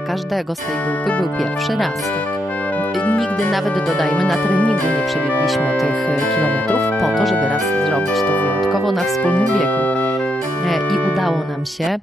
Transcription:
0.00 0.35 D3 soft
0.00 0.39 D3 medium
0.00 0.39 D4 medium
0.00 0.57 D4 soft
0.00 0.42 F#4 medium
0.00 0.57 F#4 soft
0.00 0.58 A4 soft
0.00 0.36 D5 medium
0.58 1.98 D3 medium
0.58 1.97 D4 medium
0.58 1.97 F#4 medium
0.58 1.05 F#4 loud
0.58 1.98 A4 medium
0.62 1.99 D3 medium
0.62 1.06 A3 medium
0.62 1.06 D4 medium
1.09 1.54 A3 medium
1.09 1.55 D4 medium
1.09 1.19 A4 loud
1.33 1.55 C5 medium
1.54 2.01 A3 medium
1.54 2.01 D4 medium
1.54 1.66 D5 loud
1.79 2.02 C5 medium
1.99 3.39 G3 medium
1.99 3.36 D4 medium
1.99 3.39 D4 medium
1.99 3.37 G4 medium
1.99 2.25 B4 loud
2.03 3.38 G2 medium
2.03 3.40 G2 medium
2.26 2.37 D5 medium
2.48 2.71 C5 loud
2.72 2.94 B4 medium
2.95 3.20 A4 loud
3.19 3.41 G4 medium
3.39 4.78 D3 medium
3.39 4.79 D3 medium
3.39 3.87 F#3 medium
3.39 3.85 D4 medium
3.39 3.88 D4 medium
3.39 3.86 F#4 medium
3.39 3.52 F#4 loud
3.65 3.88 G4 medium
3.86 4.34 F#3 medium
3.86 4.31 D4 medium
3.86 4.34 D4 medium
3.86 4.32 F#4 medium
3.86 4.34 A4 loud
4.32 4.83 F#3 medium
4.32 4.79 D4 medium
4.32 4.82 D4 medium
4.32 4.79 F#4 medium
4.32 4.83 D5 loud
4.78 6.18 C3 medium
4.78 6.20 G3 medium
4.78 6.16 C4 medium
4.78 6.17 E4 medium
4.78 6.21 E4 medium
4.78 6.17 G4 medium
4.78 5.28 C5 loud
4.82 6.19 C3 medium
5.29 5.51 D5 loud
5.52 6.21 C5 loud
6.18 7.58 A2 loud
6.18 7.58 A2 medium
6.18 6.65 A3 medium
6.18 7.56 C4 medium
6.18 7.56 E4 medium
6.18 6.65 E4 medium
6.18 7.57 A4 medium
6.18 6.67 C5 loud
6.67 7.63 A3 medium
6.67 7.63 E4 medium
6.67 6.91 E5 loud
6.92 7.13 G5 loud
7.14 7.62 F#5 loud
7.59 8.98 G2 medium
7.59 8.85 G2 loud
7.59 7.94 B3 medium
7.59 8.05 G4 medium
7.59 8.08 G4 medium
7.59 8.06 B4 medium
7.59 8.07 G5 loud
8.06 9.00 B3 medium
8.06 8.98 G4 medium
8.06 9.00 G4 medium
8.06 8.99 B4 medium
8.06 8.77 D5 loud
8.99 10.40 C3 loud
8.99 10.40 C3 medium
8.99 9.47 C4 medium
8.99 9.45 G4 medium
8.99 9.47 G4 medium
8.99 9.26 C5 loud
8.99 9.47 C5 medium
9.25 9.48 D5 loud
9.46 9.93 C4 medium
9.46 10.39 G4 medium
9.46 9.95 G4 medium
9.46 10.40 C5 medium
9.46 9.94 E5 loud
9.94 10.42 C4 medium
9.94 10.45 G4 medium
9.94 10.18 E5 loud
10.19 10.43 C5 medium
10.42 11.59 D3 medium
10.42 11.58 D3 medium
10.42 11.59 A3 medium
10.42 11.80 D4 medium
10.42 11.65 F#4 medium
10.42 11.81 A4 medium
10.42 11.59 D5 loud
11.82 11.87 A3 soft
11.82 11.87 D4 soft

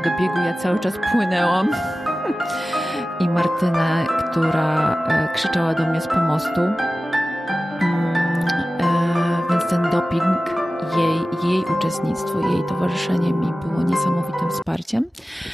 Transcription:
0.00 0.67 C2 soft
0.00 0.05 C3 soft
0.00 0.49 C4 soft
0.00 0.26 G#4 soft
0.00 0.74 F5 medium
0.00 0.37 G5 medium
0.00 0.05 G#5 medium
0.00 0.74 C6 medium
0.00 0.74 F6 medium
0.00 0.36 G6 medium
0.00 0.04 G#6 medium
0.00 0.38 G#6 medium
0.00 0.74 C7 medium
0.05 0.41 C3 soft
0.05 0.36 G#5 medium
0.26 0.63 G#4 soft
0.36 1.01 G5 medium
0.36 1.04 G6 medium
0.49 0.72 C4 soft
0.71 2.02 G#1 medium
0.93 1.30 G#4 soft
1.03 1.36 G#5 medium
1.03 1.38 G#6 medium
1.17 1.52 C4 soft
1.38 1.75 D#2 soft
1.38 1.70 G5 medium
1.38 1.72 G6 medium
1.62 1.97 G#4 medium
1.72 2.04 F5 medium
1.72 2.06 F6 medium
1.84 2.20 C4 soft
2.06 2.43 D#2 soft
2.06 2.38 D#5 medium
2.06 2.40 D#6 medium
2.30 2.65 G#4 soft
2.40 2.71 F5 medium
2.40 2.73 F6 medium
2.52 2.87 C4 soft
2.73 3.10 D#2 medium
2.73 3.37 D#5 medium
2.73 3.40 D#6 medium
2.95 3.31 G#4 soft
3.19 3.41 C4 soft
3.36 4.70 A1 medium
3.36 3.71 C5 medium
3.36 3.73 C6 medium
3.63 3.99 E4 medium
3.74 4.06 D5 medium
3.74 4.08 D6 medium
3.87 4.22 C4 medium
4.09 4.45 E2 medium
4.09 4.40 E5 medium
4.09 4.42 E6 medium
4.32 4.68 E4 medium
4.42 4.75 F5 medium
4.42 4.76 F6 loud
4.56 4.91 C4 medium
4.77 5.13 E2 medium
4.77 5.09 E5 medium
4.77 5.10 E6 medium
5.00 5.35 E4 medium
5.10 5.41 A5 medium
5.10 5.43 A6 loud
5.24 5.58 C4 medium
5.44 5.80 E2 soft
5.44 5.75 G5 medium
5.44 5.77 G6 loud
5.69 6.03 E4 soft
5.77 6.09 F5 medium
5.77 6.11 F6 medium
5.89 6.11 C4 medium
6.10 7.43 F2 medium
6.10 6.43 E5 medium
6.10 6.44 E6 loud
6.36 6.71 D4 medium
6.45 6.77 F5 medium
6.45 6.79 F6 loud
6.58 6.93 C4 medium
6.79 7.15 C3 soft
6.79 7.10 G5 medium
6.79 7.12 G6 loud
7.03 7.38 D4 medium
7.13 7.45 A5 medium
7.13 7.46 A6 loud
7.26 7.47 C4 medium
7.48 8.79 G1 medium
7.48 7.79 G5 medium
7.48 7.80 G6 loud
7.71 8.05 D4 medium
7.81 8.12 B5 medium
7.81 8.14 B6 loud
7.93 8.28 B3 medium
8.15 8.51 D2 medium
8.15 8.46 A5 medium
8.15 8.48 A6 loud
8.36 8.73 D4 medium
8.47 8.80 G5 medium
8.47 8.82 G6 medium
8.61 8.83 B3 soft
8.82 10.17 A1 medium
8.82 9.15 C5 medium
8.82 9.17 C6 loud
9.05 9.41 F4 medium
9.15 9.48 D5 medium
9.15 9.50 D6 medium
9.28 9.64 C4 soft
9.49 9.87 A2 medium
9.49 9.82 E5 medium
9.49 9.84 E6 medium
9.72 10.10 F4 medium
9.84 10.18 F5 medium
9.84 10.20 F6 medium
9.97 10.35 C4 medium
10.20 11.65 A1 medium
10.20 10.54 E5 medium
10.20 10.56 E6 medium
10.46 10.84 F4 soft
10.57 10.91 D5 medium
10.57 10.93 D6 medium
10.69 11.07 C4 soft
10.92 11.33 A2 soft
10.92 11.64 C5 medium
10.92 11.65 C6 medium
11.17 11.57 F4 soft
11.43 11.68 C4 soft
11.67 13.13 G1 medium
11.67 12.39 C5 medium
11.67 12.42 C6 medium
11.94 12.33 G4 soft
12.18 12.58 G3 soft
12.43 12.83 D2 soft
12.43 14.27 B4 soft
12.43 14.31 B5 medium
12.68 13.07 G4 soft
12.92 13.32 G3 soft
13.17 13.57 D2 soft
13.42 13.83 G4 soft
13.69 14.09 G3 soft
13.93 14.34 D2 soft
13.93 14.28 C5 medium
13.93 14.31 C6 medium
14.20 14.59 G4 soft
14.33 14.62 B4 soft
14.33 14.62 B5 medium
14.46 14.62 G3 soft

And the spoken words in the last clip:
do biegu, ja cały czas płynęłam. I Martyna, która e, krzyczała do mnie z pomostu. Mm, e, więc ten doping, jej, jej uczestnictwo, jej towarzyszenie mi było niesamowitym wsparciem